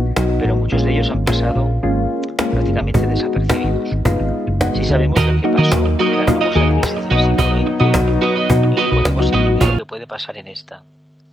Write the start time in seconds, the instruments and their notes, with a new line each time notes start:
Already playing: fingered electric bass A#1
0.16 fingered electric bass B1, synth keys F#3 B3 D#4 F#4, cajon slap
0.44 fingered electric bass A1
0.72 fingered electric bass A#1, synth keys G#3 A#3 C#4 F4
1.14 fingered electric bass G#1
1.27 fingered electric bass A#1, synth keys G#3 A#3 C#4 F4, cajon slap
1.55 fingered electric bass A#1
1.83 fingered electric bass G#1, synth keys G#3 A#3 C#4 F4
2.38 synth keys G#3 A#3 C#4 F4, cajon slap
2.52 fingered electric bass A#1
2.66 fingered electric bass F#1
2.80 fingered electric bass G1
2.94 fingered electric bass G#1, synth keys G#3 B3 D#4 F#4, cajon bass
3.36 fingered electric bass G#1
3.50 synth keys G#3 B3 D#4 F#4, cajon bass, cajon slap
3.63 fingered electric bass G#1
3.91 fingered electric bass G#1
4.05 fingered electric bass F#1, synth keys G#3 B3 D#4 F4, cajon bass
4.19 fingered electric bass G#1
4.47 fingered electric bass F#1
4.61 synth keys G#3 B3 D#4 F#4, cajon bass, cajon slap
4.75 fingered electric bass G#1
4.89 fingered electric bass D2
5.16 fingered electric bass D#2, analog synth pad F#3 A#3 D#4, clean electric guitar F#4 A#4 D#5, cajon bass
5.30 muted clean electric guitar stroke, cajon slap
5.44 synth keys F#3 A#3 D#4 F#4, muted clean electric guitar stroke, cajon slap
5.58 fingered electric bass D#3, clean electric guitar F#4 A#4 D#5, cajon slap
5.72 fingered electric bass D#2, cajon bass, cajon slap
5.86 muted clean electric guitar stroke, cajon slap
5.99 synth keys F#3 A#3 D#4 F#4, clean electric guitar F#4 A#4 D#5, cajon slap
6.13 clean electric guitar F#4 A#4 D#5, cajon slap
6.27 synth keys F#3 A#3 D#4 F4, muted clean electric guitar stroke, cajon bass
6.41 clean electric guitar F#4 A#4 D#5, cajon slap
6.55 fingered electric bass D#2, synth keys F#3 A#3 D#4 G#4, clean electric guitar F#4 A#4 D#5, cajon slap
6.69 muted clean electric guitar stroke, cajon slap
6.83 cajon bass, cajon slap
6.97 muted clean electric guitar stroke, cajon slap
7.10 fingered electric bass B1, synth keys F#3 B3 D#4 F#4, analog synth pad B3, clean electric guitar F#4 B4 D#5, cajon slap
7.24 muted clean electric guitar stroke, cajon slap
7.38 fingered electric bass B1, clean electric guitar F#4 B4 D#5, cajon bass
7.52 muted clean electric guitar stroke, cajon slap
7.66 muted clean electric guitar stroke, cajon slap
7.80 fingered electric bass B2, synth keys F#3 B3 D#4 F#4, clean electric guitar F#4 B4 D#5, cajon slap
7.94 fingered electric bass B1, muted clean electric guitar stroke, cajon bass, cajon slap
8.08 muted clean electric guitar stroke, cajon slap
8.21 clean electric guitar F#4 B4 D#5, cajon slap
8.35 clean electric guitar F#4 B4 D#5, cajon slap
8.49 fingered electric bass B2, synth keys F#3 B3 D#4 F#4, muted clean electric guitar stroke, cajon bass
8.63 muted clean electric guitar stroke, cajon slap
8.77 clean electric guitar F#4 B4 D#5, cajon slap
8.91 fingered electric bass B1, clean electric guitar F#4 B4 D#5, cajon slap
9.05 fingered electric bass C#2, cajon bass, cajon slap
9.19 synth keys F#3 B3 D#4 F#4, muted clean electric guitar stroke, cajon slap
9.33 fingered electric bass A1, clean electric guitar F#4 B4 D#5, cajon slap
9.47 muted clean electric guitar stroke, cajon slap
9.60 fingered electric bass A#1, analog synth pad G#3 A#3 C#4, clean electric guitar F4 G#4 C#5, cajon bass
9.74 muted clean electric guitar stroke, cajon slap